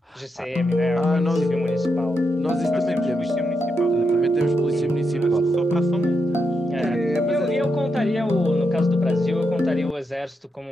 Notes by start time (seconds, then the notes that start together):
0.55 F3
0.72 A#4
1.04 F3
1.36 A4
1.68 C5
1.85 C4
2.17 C4
2.49 A#3 F5
2.65 D#5
2.97 A#3
3.30 D5
3.61 F5
3.77 F4
4.09 F4
4.41 D3 A4
4.58 G4
4.90 D3
5.22 F4
5.54 C5
5.71 F3
6.03 C4
6.35 A#3 F5
6.83 A#3
7.16 D5
7.48 A4
7.64 D3
7.97 A3
8.30 F3 C5
8.45 A#4
8.78 F3
9.10 A4
9.42 C5
9.59 C4